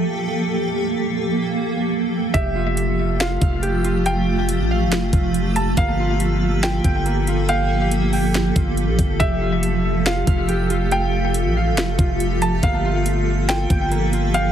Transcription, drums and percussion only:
2.34 kick loud
2.34 closed hi-hat medium
2.77 closed hi-hat medium
3.20 snare loud
3.20 closed hi-hat medium
3.42 kick loud
3.42 closed hi-hat medium
3.63 closed hi-hat medium
3.85 closed hi-hat medium
4.06 closed hi-hat medium
4.49 closed hi-hat loud
4.92 snare loud
4.92 closed hi-hat medium
5.13 kick loud
5.13 closed hi-hat medium
5.34 closed hi-hat medium
5.56 closed hi-hat medium
5.77 kick loud
5.77 closed hi-hat medium
6.20 closed hi-hat medium
6.63 snare loud
6.63 closed hi-hat medium
6.84 kick loud
6.84 closed hi-hat medium
7.06 closed hi-hat medium
7.27 closed hi-hat medium
7.49 closed hi-hat medium
7.91 closed hi-hat loud
8.13 open hi-hat medium
8.34 snare loud
8.34 closed hi-hat medium
8.56 kick loud
8.56 closed hi-hat medium
8.77 closed hi-hat medium
8.99 kick loud
8.99 closed hi-hat medium
9.20 kick loud
9.20 closed hi-hat medium
9.63 closed hi-hat loud
10.06 snare loud
10.06 closed hi-hat medium
10.27 kick loud
10.27 closed hi-hat medium
10.49 closed hi-hat medium
10.70 closed hi-hat medium
10.91 closed hi-hat medium
11.34 closed hi-hat loud
11.77 snare loud
11.77 closed hi-hat medium
11.99 kick loud
11.99 closed hi-hat medium
12.20 closed hi-hat medium
12.42 closed hi-hat medium
12.63 kick loud
12.63 closed hi-hat medium
13.06 closed hi-hat medium
13.49 snare loud
13.49 closed hi-hat medium
13.70 kick loud
13.70 closed hi-hat medium
13.92 closed hi-hat medium
14.13 closed hi-hat medium
14.34 closed hi-hat medium

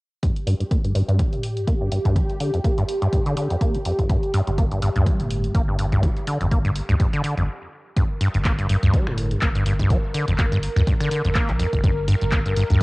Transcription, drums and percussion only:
0.22 kick loud
0.22 closed hi-hat medium
0.36 closed hi-hat soft
0.47 open hi-hat medium
0.60 closed hi-hat soft
0.71 kick loud
0.71 closed hi-hat medium
0.84 closed hi-hat soft
0.95 open hi-hat medium
1.09 closed hi-hat soft
1.19 kick loud
1.19 closed hi-hat medium
1.33 closed hi-hat soft
1.44 open hi-hat medium
1.57 closed hi-hat medium
1.68 kick loud
1.68 closed hi-hat medium
1.92 open hi-hat medium
2.05 kick medium
2.05 closed hi-hat soft
2.16 kick loud
2.16 closed hi-hat medium
2.30 closed hi-hat soft
2.40 open hi-hat loud
2.54 closed hi-hat soft
2.64 kick loud
2.64 closed hi-hat medium
2.78 closed hi-hat soft
2.89 open hi-hat loud
3.02 closed hi-hat soft
3.13 kick loud
3.13 closed hi-hat medium
3.26 closed hi-hat soft
3.37 open hi-hat medium
3.51 closed hi-hat medium
3.61 kick loud
3.61 closed hi-hat medium
3.75 closed hi-hat soft
3.85 open hi-hat loud
3.99 kick medium
3.99 closed hi-hat soft
4.10 kick loud
4.10 closed hi-hat medium
4.23 closed hi-hat soft
4.34 open hi-hat loud
4.47 closed hi-hat soft
4.58 kick loud
4.58 closed hi-hat medium
4.71 closed hi-hat soft
4.82 open hi-hat loud
4.96 closed hi-hat soft
5.06 kick loud
5.06 closed hi-hat medium
5.20 closed hi-hat soft
5.31 open hi-hat loud
5.44 closed hi-hat soft
5.55 kick loud
5.55 closed hi-hat medium
5.79 open hi-hat loud
5.92 kick medium
5.92 closed hi-hat soft
6.03 kick loud
6.03 closed hi-hat medium
6.17 closed hi-hat soft
6.27 open hi-hat loud
6.41 closed hi-hat soft
6.51 kick loud
6.51 closed hi-hat medium
6.65 closed hi-hat soft
6.76 open hi-hat loud
6.89 closed hi-hat soft
7.00 kick loud
7.00 closed hi-hat medium
7.13 closed hi-hat soft
7.24 open hi-hat loud
7.38 closed hi-hat soft
7.97 kick loud
7.97 closed hi-hat medium
8.21 open hi-hat loud
8.34 closed hi-hat medium
8.45 kick loud
8.45 clap loud
8.45 closed hi-hat medium
8.58 closed hi-hat soft
8.69 open hi-hat loud
8.83 closed hi-hat medium
8.93 kick loud
8.93 closed hi-hat medium
9.07 finger snap medium
9.18 open hi-hat loud
9.31 closed hi-hat medium
9.41 kick loud
9.41 clap loud
9.41 closed hi-hat medium
9.55 closed hi-hat soft
9.66 open hi-hat loud
9.79 kick medium
9.79 closed hi-hat medium
9.90 kick loud
9.90 closed hi-hat medium
10.14 open hi-hat loud
10.28 closed hi-hat medium
10.38 kick loud
10.38 clap loud
10.38 closed hi-hat medium
10.52 closed hi-hat soft
10.63 open hi-hat loud
10.76 finger snap medium
10.76 closed hi-hat medium
10.87 kick loud
10.87 closed hi-hat medium
11.00 finger snap medium
11.00 open hi-hat medium
11.11 open hi-hat loud
11.25 closed hi-hat medium
11.35 kick loud
11.35 clap loud
11.35 closed hi-hat medium
11.49 clap soft
11.49 closed hi-hat soft
11.60 finger snap medium
11.60 open hi-hat loud
11.73 kick medium
11.73 closed hi-hat soft
11.84 kick loud
11.84 closed hi-hat medium
12.08 open hi-hat loud
12.21 closed hi-hat medium
12.32 kick loud
12.32 clap loud
12.32 closed hi-hat medium
12.46 closed hi-hat soft
12.56 open hi-hat loud
12.70 closed hi-hat soft

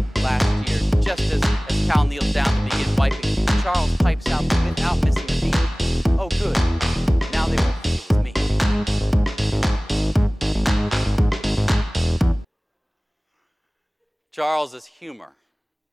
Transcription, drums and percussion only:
0.16 cross-stick medium
0.16 open hi-hat loud
0.41 kick loud
0.41 clap loud
0.67 open hi-hat loud
0.93 kick loud
1.06 cross-stick medium
1.18 open hi-hat loud
1.44 kick loud
1.44 clap loud
1.70 open hi-hat loud
1.95 kick loud
2.21 open hi-hat loud
2.46 kick loud
2.46 clap loud
2.72 clap medium
2.72 open hi-hat loud
2.98 kick loud
3.11 cross-stick medium
3.23 open hi-hat loud
3.49 kick loud
3.49 clap loud
3.75 open hi-hat loud
4.00 kick loud
4.26 cross-stick medium
4.26 open hi-hat loud
4.51 kick loud
4.51 clap loud
4.77 open hi-hat loud
5.03 kick loud
5.16 cross-stick medium
5.28 open hi-hat loud
5.54 kick loud
5.54 clap loud
5.80 open hi-hat loud
6.05 kick loud
6.31 open hi-hat loud
6.56 kick loud
6.56 clap loud
6.82 clap medium
6.82 open hi-hat loud
7.08 kick loud
7.21 cross-stick medium
7.33 open hi-hat loud
7.59 kick loud
7.59 clap loud
7.84 open hi-hat loud
8.10 kick loud
8.36 cross-stick medium
8.36 open hi-hat loud
8.61 kick loud
8.61 clap loud
8.87 open hi-hat loud
9.13 kick loud
9.26 cross-stick medium
9.38 open hi-hat loud
9.64 kick loud
9.64 clap loud
9.90 open hi-hat loud
10.16 kick loud
10.41 open hi-hat loud
10.67 kick loud
10.67 clap loud
10.92 clap medium
10.92 open hi-hat loud
11.18 kick loud
11.32 cross-stick medium
11.44 open hi-hat loud
11.69 kick loud
11.69 clap loud
11.95 open hi-hat loud
12.21 kick loud

